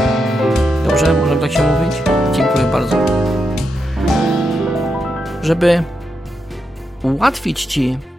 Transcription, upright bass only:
X:1
M:4/4
L:1/8
Q:"Swing" 1/4=119
K:Gmix
V:1 name="Upright bass" clef=bass
A,,2 D,,2 E,,2 B,,,2 | A,,, z G,,,2 _A,,,2 C,,2 | G,,,8- | G,,,8 |]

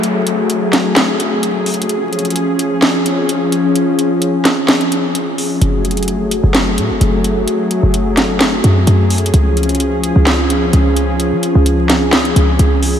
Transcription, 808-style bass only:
X:1
M:4/4
L:1/16
Q:1/4=129
K:F#m
V:1 name="808-style bass" clef=bass
z16 | z16 | z16 | F,,,6- F,,, F,,,3 A,, F,,, F,,,4 |
z3 F,,,6- F,,, F,,2 F,,4 | C,,6- C,, C,,4- C,, C,,4- | C,, ^E,2 C,,6- C,, C,,2 C,,4 |]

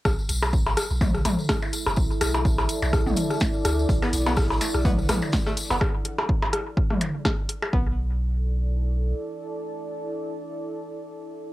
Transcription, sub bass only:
X:1
M:4/4
L:1/16
Q:"Swing 16ths" 1/4=125
K:Bm
V:1 name="Sub bass" clef=bass
B,,, z B,,,3 A,,, z B,,,3 A,,, z4 F,,, | B,,, z B,,,3 A,,, z B,,,3 z4 D,,2 | B,,, z B,,,3 A,,, z B,,,3 A,,, z4 F,,, | z16 |
B,,,12 z4 | z16 |]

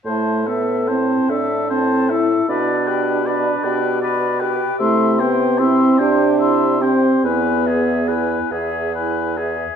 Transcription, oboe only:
X:1
M:6/8
L:1/8
Q:3/8=49
K:Am
V:1 name="Oboe"
c A c A c A | d B d B d B | e c e c e c | B ^G B G B G |]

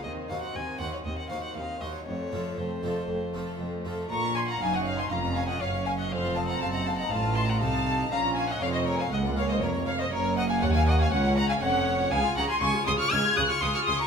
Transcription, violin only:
X:1
M:4/4
L:1/16
Q:1/4=120
K:Bbm
V:1 name="Violin"
e2 f g a2 g d e g f g f2 e d | d4 c8 z4 | b2 a g f e d a f2 f e d2 f e | c2 f g f g f g f2 =a g f4 |
f2 f e d c B f e2 d c B2 d c | B2 e f d f e f d2 g f d4 | [K:Db] f2 g a a2 c' d' f'2 e' d' c' d' c' b |]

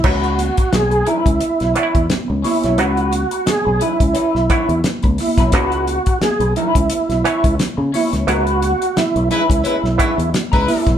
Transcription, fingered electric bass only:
X:1
M:4/4
L:1/16
Q:"Swing 16ths" 1/4=88
K:C#m
V:1 name="Fingered electric bass" clef=bass
C,,3 z B,,,2 z C,, z B,,, z E,, z C,, z B,,, | C,,3 z2 B,,, z C,, z B,,, z E,, z C,, z B,,, | C,,3 z2 B,,, z C,, z B,,, z C,, z C, z C,, | C,,3 z2 B,,, z C,, z B,,, z E,, z C,, z B,,, |]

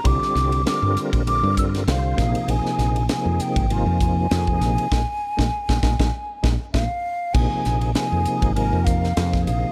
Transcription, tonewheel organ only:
X:1
M:4/4
L:1/16
Q:"Swing 16ths" 1/4=99
K:Cphr
V:1 name="Tonewheel organ"
[=D,G,CFG]4 [D,G,CFB]4 [D,G,CFB]4 [D,G,CFc]2 [C,F,B,EA]2- | [C,F,B,EA]4 [C,F,B,EA]4 [C,F,B,EF]4 [C,F,B,EA]4 | [A,B,E] z2 [A,B,E] z [A,B,E] [A,B,E] [A,B,E] z2 [A,B,E] z [A,B,E] z3 | [C,F,B,EA]4 [C,F,B,EA]4 [C,F,B,EB]4 [C,F,B,EA]4 |]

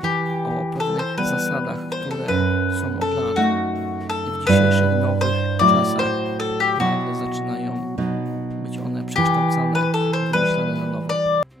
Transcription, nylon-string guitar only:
X:1
M:6/8
L:1/8
Q:3/8=52
K:Em
V:1 name="Nylon-string guitar" clef=bass
E,3 [G,B,]3 | F,,3 [A,^D]3 | [G,,G,E]3 [A,,F,E]3 | [B,,F,E]3 [B,,F,^D]3 |
E,3 [G,E]3 |]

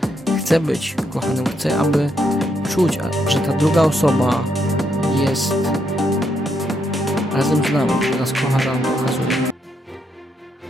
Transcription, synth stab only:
X:1
M:4/4
L:1/16
Q:"Swing 16ths" 1/4=126
K:Gm
V:1 name="Synth stab"
z2 [G,B,DG] z6 z [G,B,DG] z3 [G,B,DG] [G,B,DG] | z2 [G,B,DG]8- [G,B,DG] [G,B,DG] [G,B,DG] [G,B,DG] z2 | z2 [G,B,DG] z6 z [G,B,DG] z3 [G,B,DG] [G,B,DG] | z2 [G,B,DG]8- [G,B,DG] z2 [G,B,DG] [G,B,DG] z |
z2 [CEGc] z6 z [CEGc] z4 z |]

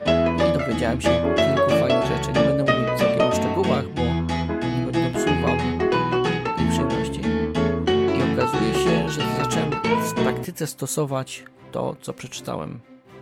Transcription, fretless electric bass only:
X:1
M:4/4
L:1/8
Q:"Swing" 1/4=184
K:E
V:1 name="Fretless electric bass" clef=bass
E,,4 D,,2 E,,2 | F,,4 C,,4 | B,,,4 F,,4 | E,,4 B,,,4 |
E,,4 B,,,4 | E,,2 C,,2 D,,2 E,,2 | F,,4 C,,4 | B,,,4 A,,,2 B,,,2 |]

